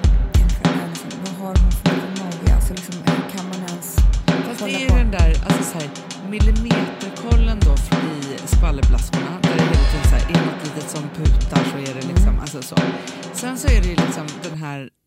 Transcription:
\new DrumStaff \with { instrumentName = "Drums" } \drummode { \time 4/4 \tempo 4 = 99 <hh bd>8 <hh bd>16 hh16 <hh sn>8 hh16 hh16 hh8 <hh bd>16 hh16 <hh sn>8 hh16 hh16 | <hh bd>8 hh16 hh16 <hh sn>8 hh16 hh16 hh8 <hh bd>16 hh16 <hh sn>8 hh16 hh16 | <hh bd>8 <hh bd>16 hh16 <hh sn>8 hh16 hh16 hh8 <hh bd>16 hh16 <hh sn>8 hh16 hh16 | <hh bd>8 <hh bd>16 hh16 <hh sn>8 hh16 hh16 <hh bd>8 <hh bd>16 hh16 <hh sn>8 <hh sn>16 <hh sn>16 |
<cymc hh bd>8 <hh bd>16 hh16 <hh sn>8 hh16 hh16 hh8 <hh bd>16 hh16 <hh sn>8 hh16 hh16 | <hh bd>8 hh16 hh16 <hh sn>8 hh16 hh16 hh8 <hh bd>16 hh16 <hh sn>8 hh16 hh16 | }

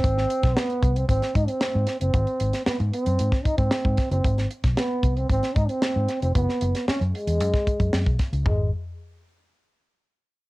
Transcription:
<<
  \new Staff \with { instrumentName = "Trombone" } { \time 4/4 \key aes \mixolydian \tempo 4 = 114 c'4 ces'8. c'16 c'8 ees'16 c'4 c'16~ | c'4 ces'8 c'4 ees'16 c'4 c'16~ | c'8 r8 ces'8. c'16 c'8 ees'16 c'4 c'16 | ces'4 des'8 aes2 r8 |
aes8 r2. r8 | }
  \new Staff \with { instrumentName = "Fingered electric bass" } { \clef bass \time 4/4 \key aes \mixolydian aes,,8 r16 ces,16 r8 c,8 aes,,16 r16 aes,16 r8 aes,16 r16 ges,,16 | aes,,16 r16 aes,,16 r8 aes,16 r16 ges,16 aes,16 r8 aes,16 r16 aes,16 r16 ges,,16 | aes,,8 r16 ces,16 r8 c,8 aes,,16 r16 aes,16 r8 aes,16 r16 f,,16 | ges,,16 r16 ges,,16 r8 ges,16 r16 fes,16 ges,16 r8 ges,16 ges,16 ces,16 r16 des,16 |
aes,,8 r2. r8 | }
  \new DrumStaff \with { instrumentName = "Drums" } \drummode { \time 4/4 <hh bd>16 sn16 hh16 <hh bd sn>16 sn16 hh16 <hh bd>16 hh16 <hh bd>16 <hh sn>16 <hh bd>16 hh16 sn8 <hh sn>16 hh16 | <hh bd>16 hh16 hh16 <hh sn>16 sn16 hh16 hh16 hh16 hh16 <bd sn>16 <hh bd>16 <hh bd>16 sn16 bd16 <hh bd sn>16 hh16 | <hh bd>16 <hh sn>16 hh16 <hh bd sn>16 sn8 <hh bd>16 hh16 <hh bd>16 <hh sn>16 <hh bd>16 hh16 sn8 <hh sn>16 hh16 | <hh bd>16 sn16 hh16 <hh sn>16 sn16 hh16 hh16 hh16 hh16 <hh bd sn>16 <hh bd>16 <hh bd>16 sn16 <hh bd>16 <hh bd sn>16 hh16 |
<bd tomfh>4 r4 r4 r4 | }
>>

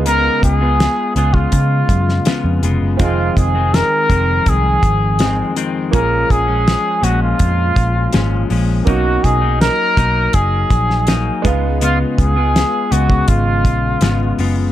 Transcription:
<<
  \new Staff \with { instrumentName = "Trumpet" } { \time 4/4 \key cis \mixolydian \tempo 4 = 82 ais'8 gis'4 gis'16 eis'4.~ eis'16 r8 | f'8 aes'8 ais'4 aes'4. r8 | ais'8 gis'4 fis'16 eis'4.~ eis'16 r8 | fis'8 gis'8 ais'4 gis'4. r8 |
eis'8 gis'4 fis'8 eis'4. r8 | }
  \new Staff \with { instrumentName = "Upright piano" } { \time 4/4 \key cis \mixolydian <b dis' eis' gis'>2.~ <b dis' eis' gis'>8 r8 | <c' ees' f' aes'>1 | <ais cis' eis' gis'>1 | <ais cis' dis' fis'>2.~ <ais cis' dis' fis'>8 <gis b dis' eis''>8~ |
<gis b dis' eis''>2.~ <gis b dis' eis''>8 r8 | }
  \new Staff \with { instrumentName = "Clean electric guitar" } { \clef bass \time 4/4 \key cis \mixolydian <cis gis b eis'>8. <gis b eis'>8. <cis gis b eis'>4. <cis gis b eis'>8 <cis gis b eis'>8 | <f, ees aes c'>8. <ees aes c'>8. <f, ees aes c'>4. <f, ees aes c'>8 <f, ees aes c'>8 | <ais, eis gis cis'>8. <eis gis cis'>8. <ais, eis gis cis'>4. <ais, eis gis cis'>8 <ais, eis gis cis'>8 | <b, fis ais dis'>8. <fis ais dis'>8. <fis ais dis'>4. <fis ais dis'>8 <cis gis b eis'>8 |
<cis gis b eis'>8. <gis b eis'>8. <cis gis b>4. <cis gis b eis'>8 <cis gis b eis'>8 | }
  \new Staff \with { instrumentName = "Picked electric bass" } { \clef bass \time 4/4 \key cis \mixolydian cis,8 cis,8. r16 cis,8 cis8 fis,8 r16 eis,16 eis,,16 fis,,16 | f,,8 f,,8. r16 f,,8 c,8 aes,,4 r8 | ais,,8 ais,,8. r16 ais,,8 eis,8 ais,,8 gis,,8 ais,,8 | b,,8 b,,8. r16 b,,8 fis,,8 ais,,4 cis,8~ |
cis,8 cis,8. r16 cis,8 gis,,8 ais,,8 gis,,8 fis,,8 | }
  \new DrumStaff \with { instrumentName = "Drums" } \drummode { \time 4/4 hh8 <hh bd>8 <hh sn>8 hh16 bd16 <hh bd>8 <hh bd>16 sn16 <hh sn>8 hh8 | <hh bd>8 <hh bd>8 <hh sn>8 <hh bd>8 <hh bd>8 <hh bd>8 <hh sn>8 hh8 | <hh bd>8 <hh bd>8 <hh sn>8 hh8 <hh bd>8 <hh bd>8 <hh sn>8 hho8 | <hh bd>8 <hh bd>8 <hh sn>8 <hh bd>8 <hh bd>8 <hh bd>16 sn16 <hh sn>8 <hh bd>8 |
hh8 <hh bd>8 <hh sn>8 hh16 bd16 <hh bd>8 <hh bd>8 <hh sn>8 hho8 | }
>>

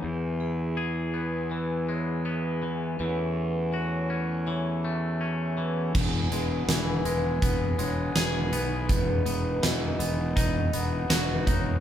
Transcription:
<<
  \new Staff \with { instrumentName = "Vibraphone" } { \time 4/4 \key e \major \tempo 4 = 81 r8 gis'4 b'4 cis''8 b'4 | b'4 cis''4 cis''8 e''4 b'8 | r8 gis'4 b'4 cis''8 b'4 | b'4 dis''4 dis''8 fis''4 cis''8 | }
  \new Staff \with { instrumentName = "Harmonium" } { \time 4/4 \key e \major <b gis'>1 | <cis' fis'>1 | <b gis'>1 | <b dis'>1 | }
  \new Staff \with { instrumentName = "Harmonium" } { \clef bass \time 4/4 \key e \major e1 | a1 | e1~ | e1 | }
  \new Staff \with { instrumentName = "Clean electric guitar" } { \time 4/4 \key e \major e,4 gis'8 b8 e8 gis8 b8 e8 | e4 fis'8 cis'8 e8 a8 cis'8 e8 | e,8 gis8 e8 gis8 b8 gis8 gis'8 b8 | e,8 b8 e8 b8 dis'8 b8 fis'8 dis'8 | }
  \new Staff \with { instrumentName = "Fingered electric bass" } { \clef bass \time 4/4 \key e \major e,1 | e,1 | e,,8 e,,8 e,,8 e,,8 e,,8 e,,8 e,,8 b,,8 | e,,8 e,,8 e,,8 e,,8 e,,8 e,,8 e,,8 e,,8 | }
  \new DrumStaff \with { instrumentName = "Drums" } \drummode { \time 4/4 r4 r4 r4 r4 | r4 r4 r4 r4 | <cymc bd>8 hh8 <hh sn>8 hh8 <hh bd>8 hh8 <hh sn>8 hh8 | <hh bd>8 hh8 <hh sn>8 hh8 <hh bd>8 hh8 <hh sn>8 <hh bd>8 | }
>>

